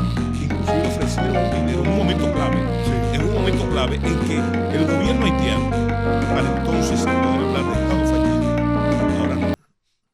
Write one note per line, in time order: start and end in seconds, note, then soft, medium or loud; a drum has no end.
0.00 0.14 A#1 medium
0.00 0.46 F3 medium
0.00 0.47 G3 medium
0.00 0.47 D4 medium
0.00 0.31 D#6 loud
0.00 high conga soft
0.00 low conga medium
0.16 0.96 F1 medium
0.16 high bongo medium
0.16 low bongo medium
0.16 high conga medium
0.16 short guiro medium
0.33 high bongo soft
0.33 short guiro medium
0.50 0.73 G3 medium
0.50 0.73 G#3 soft
0.50 0.73 D#4 medium
0.50 high bongo medium
0.50 long guiro medium
0.50 claves medium
0.67 1.14 G#4 medium
0.67 1.15 D#5 medium
0.67 1.14 F5 medium
0.67 1.14 G#5 loud
0.67 high bongo soft
0.67 high conga soft
0.84 high bongo medium
0.84 high conga medium
0.84 short guiro medium
0.84 claves medium
1.01 1.48 A#1 loud
1.01 high bongo soft
1.01 high conga loud
1.01 short guiro medium
1.16 1.65 G#3 medium
1.16 1.66 C4 medium
1.16 1.66 D4 medium
1.16 1.34 F#4 medium
1.16 1.34 F#5 loud
1.16 high bongo medium
1.16 high conga soft
1.16 long guiro medium
1.34 1.66 F4 medium
1.34 1.66 C5 medium
1.34 1.66 D5 medium
1.34 1.66 F5 loud
1.34 high conga soft
1.34 claves medium
1.51 2.30 D#2 medium
1.51 high bongo medium
1.51 low bongo medium
1.51 high conga medium
1.51 short guiro medium
1.64 1.70 D#3 medium
1.64 1.84 F3 loud
1.64 short guiro medium
1.68 1.85 F3 medium
1.68 high bongo soft
1.84 1.97 F3 medium
1.84 2.03 G3 medium
1.84 1.97 G3 medium
1.84 2.03 G3 medium
1.84 1.97 D4 medium
1.84 high bongo medium
1.84 high conga soft
1.84 long guiro medium
1.84 claves medium
2.01 2.19 F3 medium
2.01 2.20 G3 medium
2.01 2.18 A#3 medium
2.01 2.17 A#3 medium
2.01 2.20 D4 medium
2.01 high bongo soft
2.01 high conga soft
2.18 2.35 D4 medium
2.18 2.36 D4 medium
2.18 high bongo medium
2.18 high conga medium
2.18 short guiro medium
2.26 2.74 F3 medium
2.26 2.74 G3 medium
2.26 2.74 D4 medium
2.34 2.83 A#1 medium
2.34 2.70 C4 medium
2.34 high bongo soft
2.34 short guiro medium
2.52 high bongo medium
2.52 high conga soft
2.52 low conga medium
2.52 long guiro medium
2.52 claves medium
2.68 3.20 A#3 medium
2.68 3.21 A#3 medium
2.68 high bongo soft
2.68 high conga soft
2.86 3.64 G#1 medium
2.86 high bongo soft
2.86 low bongo medium
2.86 high conga medium
2.86 short guiro medium
3.02 high conga medium
3.02 short guiro medium
3.18 3.37 G#3 medium
3.18 3.38 G#3 medium
3.18 high bongo medium
3.18 high conga soft
3.18 long guiro medium
3.18 claves medium
3.35 3.86 F#3 medium
3.35 3.54 F#3 medium
3.35 3.87 F#3 medium
3.35 3.54 A#3 medium
3.35 3.54 B3 medium
3.35 high bongo soft
3.35 high conga soft
3.53 high bongo medium
3.53 high conga medium
3.53 short guiro medium
3.53 claves medium
3.61 3.87 F#3 medium
3.61 3.87 A#3 medium
3.61 3.87 B3 medium
3.70 4.17 C#2 medium
3.70 high bongo soft
3.70 high conga soft
3.70 short guiro medium
3.87 high bongo medium
3.87 high conga soft
3.87 long guiro medium
4.03 4.21 F3 medium
4.03 4.21 A3 medium
4.03 4.22 B3 loud
4.03 high bongo soft
4.03 high conga soft
4.03 claves medium
4.20 4.99 F#2 medium
4.20 high bongo soft
4.20 low bongo medium
4.20 high conga medium
4.20 short guiro medium
4.29 4.46 F3 medium
4.29 4.47 A3 medium
4.29 4.47 B3 medium
4.36 4.72 A#3 medium
4.36 4.73 A#3 medium
4.36 high conga medium
4.36 short guiro medium
4.54 4.66 F3 medium
4.54 4.66 G#3 medium
4.54 4.66 A#3 medium
4.54 high bongo medium
4.54 high conga soft
4.54 long guiro medium
4.54 claves medium
4.71 4.89 F3 medium
4.71 4.89 G#3 medium
4.71 4.89 A#3 medium
4.71 4.87 D#4 medium
4.71 4.87 D#4 loud
4.71 high bongo soft
4.71 high conga soft
4.87 5.06 C#4 medium
4.87 5.05 C#4 medium
4.87 high bongo medium
4.87 high conga medium
4.87 short guiro medium
4.96 5.43 F3 medium
4.96 5.43 G#3 medium
4.96 5.44 A#3 medium
5.04 5.52 C#2 medium
5.04 5.71 C4 medium
5.04 5.71 C4 loud
5.04 high bongo soft
5.04 short guiro medium
5.21 high bongo medium
5.21 high conga soft
5.21 low conga medium
5.21 long guiro medium
5.21 claves medium
5.39 high bongo soft
5.39 high conga soft
5.39 low conga medium
5.55 6.34 G1 medium
5.55 high bongo soft
5.55 low bongo medium
5.55 high conga medium
5.55 short guiro medium
5.71 7.02 A#3 loud
5.71 7.03 A#3 medium
5.71 high conga medium
5.71 short guiro medium
5.89 high bongo medium
5.89 high conga soft
5.89 long guiro medium
5.89 claves medium
6.05 6.23 F3 medium
6.05 6.23 A#3 medium
6.05 6.23 C#4 medium
6.05 high bongo soft
6.05 high conga soft
6.22 high bongo medium
6.22 high conga medium
6.22 short guiro medium
6.22 claves medium
6.29 6.55 F3 loud
6.29 6.55 A#3 medium
6.29 6.56 C#4 loud
6.39 6.86 C2 medium
6.39 high conga soft
6.39 short guiro medium
6.56 high bongo medium
6.56 high conga soft
6.56 long guiro medium
6.72 6.90 G#3 medium
6.72 6.91 A#3 medium
6.72 6.91 E4 loud
6.72 high bongo soft
6.72 high conga soft
6.72 claves medium
6.89 7.68 F2 medium
6.89 high bongo soft
6.89 low bongo medium
6.89 high conga medium
6.89 short guiro medium
6.97 7.15 G#3 medium
6.97 7.16 A#3 medium
6.97 7.16 E4 medium
7.07 7.42 C4 loud
7.07 7.41 C4 loud
7.07 high conga medium
7.07 short guiro medium
7.23 7.35 G3 medium
7.23 7.35 G#3 medium
7.23 7.36 A#3 medium
7.23 7.36 D#4 medium
7.23 high bongo medium
7.23 long guiro medium
7.23 claves medium
7.39 7.58 G3 medium
7.39 7.58 G#3 medium
7.39 7.58 A#3 medium
7.39 7.58 D#4 medium
7.39 7.58 G4 medium
7.39 7.59 G4 medium
7.39 high bongo soft
7.39 high conga soft
7.57 7.75 F4 loud
7.57 7.76 F4 medium
7.57 high bongo medium
7.57 high conga medium
7.57 short guiro medium
7.65 8.13 G3 medium
7.65 8.13 G#3 medium
7.65 8.13 A#3 medium
7.65 8.13 D#4 medium
7.73 8.21 C2 medium
7.73 8.43 D#4 medium
7.73 8.44 D#4 loud
7.73 high bongo soft
7.73 short guiro medium
7.91 high bongo medium
7.91 high conga soft
7.91 low conga medium
7.91 long guiro medium
7.91 claves medium
8.08 high bongo soft
8.08 high conga soft
8.24 9.03 A#1 medium
8.24 high bongo soft
8.24 low bongo medium
8.24 high conga medium
8.24 short guiro medium
8.41 9.49 D4 loud
8.41 high conga medium
8.41 short guiro medium
8.58 high bongo medium
8.58 high conga soft
8.58 long guiro medium
8.58 claves medium
8.75 8.92 G#3 medium
8.75 8.93 B3 medium
8.75 8.93 D4 medium
8.75 high bongo soft
8.75 high conga soft
8.91 high bongo medium
8.91 high conga medium
8.91 short guiro medium
8.91 claves medium
8.99 9.29 G#3 loud
8.99 9.29 B3 medium
8.99 9.30 D4 loud
9.08 9.54 F2 medium
9.08 high bongo soft
9.08 short guiro medium
9.24 high bongo medium
9.24 high conga soft
9.24 long guiro medium
9.41 9.54 G#3 medium
9.41 9.54 B3 medium
9.41 9.54 D4 loud
9.41 high bongo soft
9.41 high conga soft
9.41 claves medium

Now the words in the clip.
Inclusive le ofrecieron un dinero en un momento clave, en un momento clave en que el gobierno haitiano, para entonces se podría hablar de Estado fallido, ahora no.